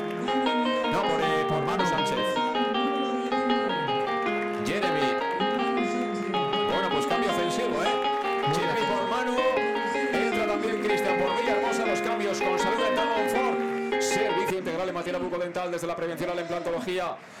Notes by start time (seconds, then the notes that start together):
Already playing: G#3 F4
0.28 C4 G#4
0.46 D#4 A#4
0.65 D#4 C5
0.84 D#4 A#4
1.03 C4 G#4
1.22 A#3 G4
1.79 C#4 A#4
1.98 D#4 A#4
2.17 D#4 C5
2.36 D#4 A#4
2.55 C4 G#4
2.74 A#3 G4
3.32 C4 G#4
3.50 C4 G#4
3.69 C#4 A#4
3.88 C4 G#4
4.07 A#3 G4
4.26 G#3 F4
4.83 C4 G#4
5.02 C4 G#4
5.21 C#4 A#4
5.40 C4 G#4
5.59 A#3 G4
5.77 G#3 F4
6.34 C#4 G#4
6.53 C#4 G#4
6.72 C#4 A#4
6.91 C#4 G#4
7.10 A#3 G4
7.29 G#3 F4
7.86 C4 G#4
8.04 C#4 G#4
8.24 A#3 G4
8.43 C#4 G#4
8.62 C#4 A#4
8.81 C#4 A#4
9.38 D#4 C5
9.57 C#4 G#4
9.75 C#4 A#4
9.94 C#4 G#4
10.13 A#3 G4
10.32 G#3 F4
10.89 C4 G#4
11.09 C4 G#4
11.27 C#4 A#4
11.47 C4 G#4
11.66 A#3 G4
11.85 G#3 F4
12.41 C4 G#4
12.60 C#4 A#4
12.78 D#4 C5
12.97 C#4 A#4
13.16 C4 G#4
13.35 A#3 G4
13.92 C4 G#4
14.11 C4 G#4
14.29 C#4 A#4